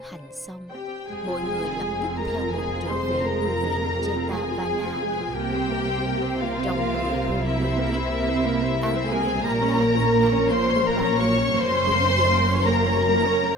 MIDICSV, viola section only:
0, 0, Header, 1, 2, 480
1, 0, Start_track
1, 0, Tempo, 797872
1, 658, Time_signature, 12, 3, 24, 8
1, 658, Tempo, 717703
1, 2578, Tempo, 696056
1, 4978, Tempo, 673401
1, 6898, Tempo, 717703
1, 8338, Tempo, 769231
1, 9123, End_track
2, 0, Start_track
2, 0, Title_t, "Viola section"
2, 0, Program_c, 0, 48
2, 420, Note_on_c, 0, 72, 30
2, 422, Note_on_c, 0, 60, 30
2, 598, Note_off_c, 0, 72, 0
2, 599, Note_off_c, 0, 60, 0
2, 653, Note_on_c, 0, 68, 39
2, 655, Note_on_c, 0, 56, 41
2, 770, Note_off_c, 0, 68, 0
2, 771, Note_off_c, 0, 56, 0
2, 776, Note_on_c, 0, 65, 34
2, 777, Note_on_c, 0, 60, 36
2, 900, Note_off_c, 0, 65, 0
2, 901, Note_off_c, 0, 60, 0
2, 907, Note_on_c, 0, 68, 34
2, 909, Note_on_c, 0, 56, 36
2, 1025, Note_off_c, 0, 68, 0
2, 1025, Note_on_c, 0, 60, 36
2, 1026, Note_off_c, 0, 56, 0
2, 1028, Note_on_c, 0, 65, 34
2, 1143, Note_off_c, 0, 60, 0
2, 1145, Note_off_c, 0, 65, 0
2, 1147, Note_on_c, 0, 56, 38
2, 1148, Note_on_c, 0, 68, 36
2, 1255, Note_off_c, 0, 56, 0
2, 1256, Note_off_c, 0, 68, 0
2, 1268, Note_on_c, 0, 65, 37
2, 1269, Note_on_c, 0, 60, 39
2, 1384, Note_off_c, 0, 65, 0
2, 1385, Note_off_c, 0, 60, 0
2, 1394, Note_on_c, 0, 56, 39
2, 1396, Note_on_c, 0, 68, 36
2, 1508, Note_off_c, 0, 56, 0
2, 1509, Note_off_c, 0, 68, 0
2, 1510, Note_on_c, 0, 60, 36
2, 1510, Note_on_c, 0, 65, 32
2, 1627, Note_off_c, 0, 65, 0
2, 1628, Note_off_c, 0, 60, 0
2, 1630, Note_on_c, 0, 56, 40
2, 1635, Note_on_c, 0, 68, 37
2, 1740, Note_off_c, 0, 56, 0
2, 1742, Note_off_c, 0, 68, 0
2, 1755, Note_on_c, 0, 65, 40
2, 1759, Note_on_c, 0, 60, 39
2, 1867, Note_on_c, 0, 56, 36
2, 1868, Note_on_c, 0, 68, 36
2, 1869, Note_off_c, 0, 65, 0
2, 1872, Note_off_c, 0, 60, 0
2, 1984, Note_off_c, 0, 56, 0
2, 1985, Note_off_c, 0, 68, 0
2, 1992, Note_on_c, 0, 60, 40
2, 1993, Note_on_c, 0, 65, 38
2, 2105, Note_off_c, 0, 60, 0
2, 2105, Note_on_c, 0, 56, 42
2, 2106, Note_off_c, 0, 65, 0
2, 2111, Note_on_c, 0, 68, 42
2, 2213, Note_off_c, 0, 56, 0
2, 2216, Note_off_c, 0, 68, 0
2, 2234, Note_on_c, 0, 60, 37
2, 2235, Note_on_c, 0, 65, 38
2, 2346, Note_off_c, 0, 60, 0
2, 2346, Note_off_c, 0, 65, 0
2, 2361, Note_on_c, 0, 56, 37
2, 2364, Note_on_c, 0, 68, 40
2, 2470, Note_off_c, 0, 56, 0
2, 2471, Note_off_c, 0, 68, 0
2, 2476, Note_on_c, 0, 65, 40
2, 2480, Note_on_c, 0, 60, 41
2, 2587, Note_off_c, 0, 65, 0
2, 2589, Note_off_c, 0, 60, 0
2, 2599, Note_on_c, 0, 56, 43
2, 2602, Note_on_c, 0, 68, 44
2, 2702, Note_off_c, 0, 56, 0
2, 2704, Note_off_c, 0, 68, 0
2, 2714, Note_on_c, 0, 60, 40
2, 2715, Note_on_c, 0, 65, 40
2, 2826, Note_off_c, 0, 60, 0
2, 2826, Note_off_c, 0, 65, 0
2, 2835, Note_on_c, 0, 56, 41
2, 2838, Note_on_c, 0, 68, 44
2, 2943, Note_off_c, 0, 56, 0
2, 2945, Note_off_c, 0, 68, 0
2, 2947, Note_on_c, 0, 65, 44
2, 2950, Note_on_c, 0, 60, 44
2, 3057, Note_off_c, 0, 65, 0
2, 3058, Note_off_c, 0, 60, 0
2, 3065, Note_on_c, 0, 68, 44
2, 3069, Note_on_c, 0, 56, 44
2, 3166, Note_off_c, 0, 68, 0
2, 3168, Note_off_c, 0, 56, 0
2, 3185, Note_on_c, 0, 60, 42
2, 3187, Note_on_c, 0, 65, 40
2, 3294, Note_off_c, 0, 60, 0
2, 3295, Note_off_c, 0, 65, 0
2, 3301, Note_on_c, 0, 68, 41
2, 3302, Note_on_c, 0, 56, 43
2, 3413, Note_off_c, 0, 56, 0
2, 3413, Note_off_c, 0, 68, 0
2, 3422, Note_on_c, 0, 60, 38
2, 3422, Note_on_c, 0, 65, 41
2, 3535, Note_off_c, 0, 60, 0
2, 3535, Note_off_c, 0, 65, 0
2, 3537, Note_on_c, 0, 58, 46
2, 3537, Note_on_c, 0, 70, 47
2, 3646, Note_off_c, 0, 70, 0
2, 3647, Note_off_c, 0, 58, 0
2, 3661, Note_on_c, 0, 60, 43
2, 3663, Note_on_c, 0, 72, 42
2, 3772, Note_on_c, 0, 70, 41
2, 3774, Note_on_c, 0, 58, 41
2, 3777, Note_off_c, 0, 60, 0
2, 3779, Note_off_c, 0, 72, 0
2, 3894, Note_off_c, 0, 58, 0
2, 3894, Note_off_c, 0, 70, 0
2, 3903, Note_on_c, 0, 72, 42
2, 3905, Note_on_c, 0, 60, 42
2, 4019, Note_off_c, 0, 72, 0
2, 4020, Note_off_c, 0, 60, 0
2, 4023, Note_on_c, 0, 58, 41
2, 4023, Note_on_c, 0, 70, 43
2, 4132, Note_off_c, 0, 58, 0
2, 4132, Note_off_c, 0, 70, 0
2, 4134, Note_on_c, 0, 72, 43
2, 4137, Note_on_c, 0, 60, 43
2, 4256, Note_off_c, 0, 72, 0
2, 4258, Note_off_c, 0, 60, 0
2, 4261, Note_on_c, 0, 70, 44
2, 4263, Note_on_c, 0, 58, 45
2, 4381, Note_off_c, 0, 70, 0
2, 4381, Note_on_c, 0, 72, 39
2, 4382, Note_off_c, 0, 58, 0
2, 4382, Note_on_c, 0, 60, 41
2, 4499, Note_on_c, 0, 58, 45
2, 4502, Note_off_c, 0, 60, 0
2, 4502, Note_off_c, 0, 72, 0
2, 4503, Note_on_c, 0, 70, 46
2, 4612, Note_off_c, 0, 58, 0
2, 4614, Note_off_c, 0, 70, 0
2, 4627, Note_on_c, 0, 60, 51
2, 4627, Note_on_c, 0, 72, 46
2, 4744, Note_off_c, 0, 60, 0
2, 4744, Note_off_c, 0, 72, 0
2, 4747, Note_on_c, 0, 58, 45
2, 4748, Note_on_c, 0, 70, 43
2, 4863, Note_off_c, 0, 58, 0
2, 4863, Note_off_c, 0, 70, 0
2, 4864, Note_on_c, 0, 72, 46
2, 4869, Note_on_c, 0, 60, 47
2, 4980, Note_off_c, 0, 72, 0
2, 4980, Note_on_c, 0, 70, 46
2, 4983, Note_off_c, 0, 60, 0
2, 4986, Note_on_c, 0, 58, 49
2, 5092, Note_off_c, 0, 70, 0
2, 5095, Note_off_c, 0, 58, 0
2, 5107, Note_on_c, 0, 72, 45
2, 5112, Note_on_c, 0, 60, 47
2, 5222, Note_on_c, 0, 58, 47
2, 5223, Note_off_c, 0, 72, 0
2, 5223, Note_on_c, 0, 70, 46
2, 5225, Note_off_c, 0, 60, 0
2, 5340, Note_off_c, 0, 58, 0
2, 5340, Note_off_c, 0, 70, 0
2, 5343, Note_on_c, 0, 60, 47
2, 5343, Note_on_c, 0, 72, 49
2, 5457, Note_on_c, 0, 70, 53
2, 5458, Note_off_c, 0, 72, 0
2, 5458, Note_on_c, 0, 58, 47
2, 5459, Note_off_c, 0, 60, 0
2, 5566, Note_off_c, 0, 58, 0
2, 5566, Note_off_c, 0, 70, 0
2, 5578, Note_on_c, 0, 60, 52
2, 5579, Note_on_c, 0, 72, 51
2, 5692, Note_on_c, 0, 58, 57
2, 5693, Note_off_c, 0, 60, 0
2, 5693, Note_off_c, 0, 72, 0
2, 5694, Note_on_c, 0, 70, 53
2, 5809, Note_off_c, 0, 58, 0
2, 5810, Note_off_c, 0, 70, 0
2, 5818, Note_on_c, 0, 72, 50
2, 5820, Note_on_c, 0, 60, 53
2, 5930, Note_on_c, 0, 70, 54
2, 5931, Note_off_c, 0, 72, 0
2, 5932, Note_off_c, 0, 60, 0
2, 5934, Note_on_c, 0, 58, 53
2, 6038, Note_off_c, 0, 70, 0
2, 6040, Note_off_c, 0, 58, 0
2, 6042, Note_on_c, 0, 72, 57
2, 6045, Note_on_c, 0, 60, 50
2, 6163, Note_off_c, 0, 72, 0
2, 6164, Note_off_c, 0, 60, 0
2, 6167, Note_on_c, 0, 58, 49
2, 6168, Note_on_c, 0, 70, 52
2, 6285, Note_on_c, 0, 60, 48
2, 6286, Note_off_c, 0, 58, 0
2, 6286, Note_off_c, 0, 70, 0
2, 6288, Note_on_c, 0, 72, 46
2, 6401, Note_on_c, 0, 70, 59
2, 6405, Note_on_c, 0, 58, 59
2, 6406, Note_off_c, 0, 60, 0
2, 6407, Note_off_c, 0, 72, 0
2, 6517, Note_off_c, 0, 70, 0
2, 6519, Note_off_c, 0, 58, 0
2, 6520, Note_on_c, 0, 73, 51
2, 6525, Note_on_c, 0, 61, 54
2, 6646, Note_on_c, 0, 58, 48
2, 6647, Note_off_c, 0, 73, 0
2, 6647, Note_on_c, 0, 70, 52
2, 6650, Note_off_c, 0, 61, 0
2, 6772, Note_off_c, 0, 58, 0
2, 6772, Note_off_c, 0, 70, 0
2, 6772, Note_on_c, 0, 73, 52
2, 6773, Note_on_c, 0, 61, 53
2, 6897, Note_off_c, 0, 61, 0
2, 6897, Note_off_c, 0, 73, 0
2, 6897, Note_on_c, 0, 58, 54
2, 6897, Note_on_c, 0, 70, 52
2, 7006, Note_off_c, 0, 58, 0
2, 7006, Note_off_c, 0, 70, 0
2, 7016, Note_on_c, 0, 73, 49
2, 7018, Note_on_c, 0, 61, 56
2, 7134, Note_off_c, 0, 73, 0
2, 7135, Note_off_c, 0, 61, 0
2, 7144, Note_on_c, 0, 58, 54
2, 7145, Note_on_c, 0, 70, 54
2, 7258, Note_off_c, 0, 58, 0
2, 7258, Note_off_c, 0, 70, 0
2, 7260, Note_on_c, 0, 73, 51
2, 7263, Note_on_c, 0, 61, 52
2, 7376, Note_off_c, 0, 73, 0
2, 7377, Note_on_c, 0, 58, 54
2, 7378, Note_off_c, 0, 61, 0
2, 7378, Note_on_c, 0, 70, 56
2, 7486, Note_off_c, 0, 58, 0
2, 7487, Note_off_c, 0, 70, 0
2, 7490, Note_on_c, 0, 61, 56
2, 7490, Note_on_c, 0, 73, 58
2, 7606, Note_on_c, 0, 70, 51
2, 7609, Note_on_c, 0, 58, 53
2, 7610, Note_off_c, 0, 61, 0
2, 7610, Note_off_c, 0, 73, 0
2, 7727, Note_off_c, 0, 70, 0
2, 7727, Note_on_c, 0, 73, 55
2, 7729, Note_off_c, 0, 58, 0
2, 7729, Note_on_c, 0, 61, 50
2, 7844, Note_on_c, 0, 58, 53
2, 7848, Note_off_c, 0, 73, 0
2, 7848, Note_on_c, 0, 70, 55
2, 7849, Note_off_c, 0, 61, 0
2, 7959, Note_off_c, 0, 58, 0
2, 7961, Note_off_c, 0, 70, 0
2, 7961, Note_on_c, 0, 61, 54
2, 7961, Note_on_c, 0, 73, 54
2, 8087, Note_off_c, 0, 61, 0
2, 8087, Note_off_c, 0, 73, 0
2, 8095, Note_on_c, 0, 58, 51
2, 8097, Note_on_c, 0, 70, 55
2, 8211, Note_on_c, 0, 61, 57
2, 8212, Note_on_c, 0, 73, 53
2, 8216, Note_off_c, 0, 58, 0
2, 8217, Note_off_c, 0, 70, 0
2, 8333, Note_on_c, 0, 58, 51
2, 8336, Note_off_c, 0, 61, 0
2, 8337, Note_off_c, 0, 73, 0
2, 8337, Note_on_c, 0, 70, 54
2, 8444, Note_off_c, 0, 58, 0
2, 8445, Note_off_c, 0, 70, 0
2, 8455, Note_on_c, 0, 61, 53
2, 8457, Note_on_c, 0, 73, 57
2, 8571, Note_on_c, 0, 58, 59
2, 8571, Note_on_c, 0, 70, 57
2, 8572, Note_off_c, 0, 61, 0
2, 8573, Note_off_c, 0, 73, 0
2, 8687, Note_on_c, 0, 61, 55
2, 8687, Note_on_c, 0, 73, 51
2, 8691, Note_off_c, 0, 58, 0
2, 8691, Note_off_c, 0, 70, 0
2, 8810, Note_off_c, 0, 61, 0
2, 8810, Note_off_c, 0, 73, 0
2, 8817, Note_on_c, 0, 58, 54
2, 8818, Note_on_c, 0, 70, 54
2, 8928, Note_off_c, 0, 58, 0
2, 8928, Note_off_c, 0, 70, 0
2, 8934, Note_on_c, 0, 61, 50
2, 8934, Note_on_c, 0, 73, 51
2, 9056, Note_off_c, 0, 61, 0
2, 9056, Note_off_c, 0, 73, 0
2, 9057, Note_on_c, 0, 70, 51
2, 9060, Note_on_c, 0, 58, 50
2, 9123, Note_off_c, 0, 58, 0
2, 9123, Note_off_c, 0, 70, 0
2, 9123, End_track
0, 0, End_of_file